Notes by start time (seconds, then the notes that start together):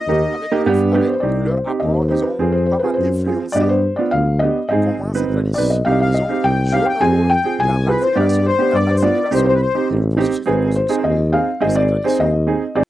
Already playing: D#5
0.07 D#2 A#3 D#4 G4
0.52 A#3 D#4 G4
0.66 G2 B3 D4 G4
0.93 B3 D4 G4 B4
1.07 B4 C5
1.14 C5
1.20 C2 C4 D#4 G4 D5
1.51 C5
1.67 C4 D#4 G4
1.80 D#2 D#5
1.94 C5
2.01 B4
2.08 C4 D#4 G4 C5
2.22 B4
2.39 F2 C4 F4 G#4
2.52 C5
2.66 C5
2.79 C4 B4
2.84 F4 G#4
2.94 C5
2.98 F#2
3.26 C4 F4 G#4
3.52 G2 B3 D4 D5 D#5
3.56 G4
3.61 D5
3.69 C5
3.96 B3 D4 F4 D5
4.11 D2 F5
4.39 B3 D4 G4 D#5
4.69 G#2 C4 D#4 G#4 D#5
4.99 G1
5.15 C4 D#4 B4
5.28 G#1
5.54 B1 C4 D#4 B4 D5
5.70 D#5
5.85 C2 C4 D#4 G4 F5
5.92 D#5
6.00 F5
6.14 D#5
6.29 C4 D#4 G4
6.44 C2 G5
6.69 C4 D#4 F5 G5
6.73 G4
6.85 G5
7.00 F2 C4 F4 G#4 G#5
7.30 G5
7.44 C4 F4 G#4
7.60 C2 G#5
7.87 C4 F4 G#4 B4
8.02 C5
8.15 G2 B3 D4 G4 D5
8.46 C5
8.59 B3 D4 G4
8.74 G2 D5
8.89 C5 D5
8.95 C5
9.02 B3 D4 F4 D5
9.31 C2 C4 D#4 G4 C5
9.38 B4
9.46 C5
9.54 B4
9.62 C5
9.75 C4 D#4 G4
9.90 A1
10.17 C4 D#4 G4
10.46 G#1 C4 D#4 G#4 B4
10.76 C5
10.89 C4 D#4 G#4
11.04 D#2 D#5
11.32 C4 D#4 G#4 F5
11.60 G#1 C4 D#4 G#4 D#5
11.76 D5
12.04 C4 D#4 G#4 C5
12.20 D#2 D#5
12.47 C4 D#4 G#4
12.75 G#1 C4 D#4 G#4 D5